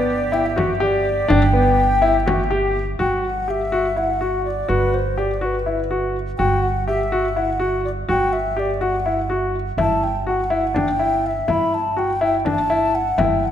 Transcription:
0.00 1.27 G1 medium
0.00 2.96 E3 medium
0.00 2.96 B3 medium
0.00 2.96 G4 medium
0.00 0.35 D5 medium
0.32 0.45 E4 medium
0.32 0.47 G5 medium
0.46 0.84 E5 medium
0.56 0.69 F#4 medium
0.56 frame drum medium
0.80 1.06 G4 medium
0.80 1.32 D5 medium
1.28 2.96 G1 medium
1.28 1.41 D4 medium
1.28 2.51 G5 medium
1.28 frame drum soft
1.53 1.78 B3 medium
2.02 2.15 E4 medium
2.26 2.39 F#4 medium
2.26 frame drum medium
2.51 2.76 G4 medium
2.99 4.66 G1 medium
2.99 3.24 F#4 medium
2.99 3.26 G5 medium
3.24 3.52 F#5 medium
3.48 3.60 G4 medium
3.48 3.99 E5 medium
3.72 3.85 F#4 medium
3.96 4.09 E4 medium
3.96 4.45 F#5 medium
4.21 4.46 F#4 medium
4.45 4.71 D5 medium
4.68 6.36 G1 medium
4.68 4.94 F#4 medium
4.68 4.95 B4 medium
4.94 5.20 C5 medium
5.18 5.30 G4 medium
5.18 5.47 D5 medium
5.41 5.54 F#4 medium
5.41 6.16 B4 medium
5.66 5.79 E4 medium
5.91 6.16 F#4 medium
6.38 8.06 G1 medium
6.38 6.64 F#4 medium
6.38 6.64 G5 medium
6.62 6.87 F#5 medium
6.87 7.00 G4 medium
6.87 7.39 E5 medium
7.12 7.25 F#4 medium
7.36 7.49 E4 medium
7.36 7.84 F#5 medium
7.60 7.85 F#4 medium
7.85 7.91 D5 medium
8.09 9.76 G1 medium
8.09 8.34 F#4 medium
8.09 8.34 G5 medium
8.33 8.61 E5 medium
8.57 8.69 G4 medium
8.57 8.83 D5 medium
8.81 8.94 F#4 medium
8.81 9.55 F#5 medium
9.06 9.18 E4 medium
9.30 9.55 F#4 medium
9.77 11.45 G1 medium
9.77 10.03 E4 medium
9.77 10.05 A5 medium
9.77 frame drum soft
10.04 10.28 G5 medium
10.27 10.39 F#4 medium
10.27 10.79 F#5 medium
10.50 10.63 E4 medium
10.74 10.87 D4 medium
10.74 11.28 G5 medium
10.74 frame drum medium
10.99 11.25 E4 medium
11.25 11.51 E5 medium
11.25 frame drum soft
11.48 13.15 G1 medium
11.48 11.73 E4 medium
11.48 11.76 B5 loud
11.48 frame drum soft
11.74 12.00 A5 medium
11.97 12.09 F#4 medium
11.97 12.22 G5 medium
12.21 12.34 E4 medium
12.21 12.45 G5 medium
12.45 12.58 D4 medium
12.45 12.97 A5 medium
12.45 frame drum medium
12.70 12.95 E4 medium
12.94 13.21 F#5 medium
12.94 frame drum soft
13.18 13.52 G1 medium
13.18 13.43 E4 medium
13.18 13.47 G5 medium
13.18 frame drum medium
13.45 13.52 F#5 medium

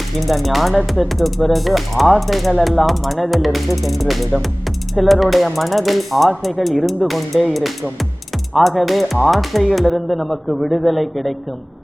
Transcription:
0.00 0.42 D1 loud
0.00 finger snap loud
0.00 snare loud
0.00 closed hi-hat medium
0.08 closed hi-hat medium
0.15 closed hi-hat medium
0.22 closed hi-hat medium
0.28 closed hi-hat medium
0.30 closed hi-hat soft
0.33 closed hi-hat medium
0.37 closed hi-hat soft
0.39 closed hi-hat soft
0.45 0.87 D1 loud
0.45 closed hi-hat medium
0.56 finger snap medium
0.56 snare medium
0.67 closed hi-hat medium
0.89 1.10 D1 loud
0.89 kick loud
0.89 closed hi-hat medium
1.11 1.96 D1 loud
1.11 kick medium
1.11 closed hi-hat medium
1.19 closed hi-hat medium
1.26 closed hi-hat medium
1.33 closed hi-hat medium
1.55 open hi-hat medium
1.67 cross-stick loud
1.78 finger snap loud
1.78 snare loud
1.78 closed hi-hat soft
1.85 closed hi-hat medium
1.93 closed hi-hat medium
2.00 2.64 D1 loud
2.00 kick loud
2.00 closed hi-hat medium
2.22 closed hi-hat soft
2.28 closed hi-hat medium
2.33 finger snap medium
2.33 snare medium
2.33 closed hi-hat medium
2.39 closed hi-hat medium
2.45 closed hi-hat medium
2.67 2.88 D1 loud
2.67 kick loud
2.67 closed hi-hat medium
2.89 3.10 D1 loud
2.89 kick medium
2.89 closed hi-hat soft
2.96 closed hi-hat medium
3.04 closed hi-hat medium
3.11 closed hi-hat medium
3.33 3.97 D2 loud
3.33 kick loud
3.33 closed hi-hat medium
3.45 cross-stick loud
3.56 finger snap loud
3.56 snare loud
3.56 closed hi-hat medium
3.63 closed hi-hat medium
3.70 closed hi-hat medium
3.78 closed hi-hat medium
3.83 closed hi-hat medium
3.85 closed hi-hat soft
3.89 closed hi-hat medium
3.93 closed hi-hat soft
3.95 closed hi-hat soft
4.00 4.43 D1 loud
4.00 closed hi-hat medium
4.11 finger snap medium
4.11 snare medium
4.22 closed hi-hat medium
4.44 4.66 D1 loud
4.44 kick loud
4.44 closed hi-hat medium
4.67 5.09 D1 loud
4.67 kick medium
4.67 closed hi-hat soft
4.74 closed hi-hat medium
4.82 closed hi-hat medium
4.89 closed hi-hat medium
5.11 5.33 D1 loud
5.11 kick medium
5.11 closed hi-hat medium
5.22 cross-stick loud
5.33 finger snap loud
5.33 snare loud
5.33 closed hi-hat medium
5.56 closed hi-hat medium
5.61 closed hi-hat medium
5.67 closed hi-hat medium
5.72 closed hi-hat soft
5.78 closed hi-hat medium
5.85 finger snap medium
5.85 snare medium
5.85 closed hi-hat medium
5.93 closed hi-hat medium
6.00 open hi-hat medium
6.22 closed hi-hat medium
6.45 closed hi-hat medium
6.67 closed hi-hat medium
6.89 closed hi-hat medium
7.11 finger snap medium
7.11 snare loud
7.11 closed hi-hat medium
7.22 closed hi-hat medium
7.33 closed hi-hat medium
7.56 closed hi-hat medium
7.67 finger snap medium
7.67 snare medium
7.78 closed hi-hat medium
8.00 kick loud
8.00 closed hi-hat medium
8.22 closed hi-hat medium
8.28 closed hi-hat medium
8.33 kick medium
8.33 closed hi-hat medium
8.39 closed hi-hat medium
8.44 closed hi-hat medium
8.67 closed hi-hat medium
8.89 finger snap medium
8.89 snare loud
8.89 closed hi-hat soft
9.00 closed hi-hat medium
9.11 kick medium
9.11 closed hi-hat medium
9.33 kick loud
9.33 closed hi-hat soft
9.45 finger snap medium
9.45 snare medium
9.45 closed hi-hat medium
9.56 kick loud
9.56 closed hi-hat medium
9.78 kick loud
9.78 closed hi-hat medium

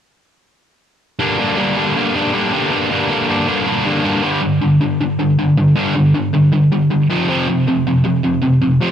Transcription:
1.19 1.39 G2 medium
1.19 1.38 D3 medium
1.19 1.39 G3 medium
1.19 1.40 A#3 medium
1.19 1.40 D4 loud
1.39 1.57 G2 medium
1.39 1.57 D3 medium
1.39 1.58 G3 medium
1.39 1.58 A#3 medium
1.39 1.59 D4 medium
1.57 1.76 G2 medium
1.57 1.76 D3 medium
1.57 1.77 G3 medium
1.57 1.78 A#3 loud
1.57 1.77 D4 loud
1.77 1.95 G2 medium
1.77 1.95 D3 medium
1.77 1.96 G3 medium
1.77 1.96 A#3 medium
1.77 1.97 D4 loud
1.96 2.14 G2 medium
1.96 2.14 D3 medium
1.96 2.15 G3 medium
1.96 2.15 A#3 medium
1.96 2.15 D4 medium
2.14 2.33 G2 medium
2.14 2.32 D3 medium
2.14 2.33 G3 medium
2.14 2.34 A#3 medium
2.14 2.34 D4 loud
2.33 2.52 G2 medium
2.33 2.51 D3 medium
2.33 2.53 G3 medium
2.33 2.53 A#3 medium
2.33 2.53 D4 medium
2.52 2.70 G2 medium
2.52 2.70 D3 medium
2.52 2.71 G3 medium
2.52 2.71 A#3 medium
2.52 2.71 D4 medium
2.71 2.90 G2 loud
2.71 2.90 D3 medium
2.71 2.90 G3 medium
2.71 2.91 A#3 loud
2.71 2.91 D4 loud
2.91 3.08 G2 medium
2.91 3.09 D3 medium
2.91 3.09 G3 medium
2.91 3.09 A#3 medium
2.91 3.10 D4 medium
3.09 3.28 G2 medium
3.09 3.29 D3 medium
3.09 3.29 G3 medium
3.09 3.29 A#3 loud
3.09 3.29 D4 loud
3.29 3.46 G2 medium
3.29 3.47 D3 medium
3.29 3.47 G3 medium
3.29 3.47 A#3 medium
3.29 3.48 D4 medium
3.48 3.65 G2 medium
3.48 3.65 D3 medium
3.48 3.65 G3 medium
3.48 3.66 A#3 medium
3.48 3.67 D4 medium
3.66 3.84 G2 medium
3.66 3.84 D3 medium
3.66 3.85 G3 loud
3.66 3.85 A#3 medium
3.66 3.86 D4 medium
3.85 4.03 G2 medium
3.85 4.03 D3 medium
3.85 4.03 G3 medium
3.85 4.04 A#3 medium
3.85 4.04 D4 medium
4.04 4.21 G2 medium
4.04 4.22 D3 loud
4.04 4.22 G3 loud
4.04 4.23 A#3 loud
4.04 4.23 D4 loud
4.23 4.41 G2 medium
4.23 4.41 D3 medium
4.23 4.42 G3 loud
4.42 4.60 G2 medium
4.42 4.60 D3 medium
4.61 4.79 G2 medium
4.61 4.79 D3 medium
4.81 4.98 G2 medium
4.81 4.98 D3 medium
5.01 5.17 G2 medium
5.01 5.17 D3 medium
5.19 5.36 G2 medium
5.19 5.36 D3 medium
5.39 5.56 G2 medium
5.39 5.56 D3 medium
5.57 5.75 G2 medium
5.57 5.75 D3 medium
5.76 5.94 G2 medium
5.76 5.94 D3 medium
5.76 5.94 G3 loud
5.95 6.12 G2 medium
5.95 6.13 D3 medium
6.14 6.31 G2 medium
6.14 6.32 D3 medium
6.33 6.50 G2 medium
6.33 6.51 D3 medium
6.52 6.69 G2 medium
6.52 6.70 D3 medium
6.72 6.89 G2 medium
6.72 6.89 D3 medium
6.90 7.08 G2 medium
6.90 7.08 D3 medium
7.10 7.27 F2 medium
7.10 7.28 C3 loud
7.10 7.28 F3 loud
7.29 7.46 F2 medium
7.29 7.47 C3 medium
7.29 7.47 F3 loud
7.49 7.65 F2 medium
7.49 7.65 C3 medium
7.67 7.84 F2 medium
7.67 7.84 C3 medium
7.87 8.03 F2 medium
7.87 8.04 C3 medium
8.04 8.22 F2 medium
8.04 8.22 C3 medium
8.24 8.41 F2 medium
8.24 8.42 C3 medium
8.42 8.60 F2 medium
8.42 8.60 C3 medium
8.62 8.79 F2 medium
8.62 8.79 C3 medium
8.81 8.91 F2 medium
8.81 8.91 C3 loud
8.81 8.91 F3 loud

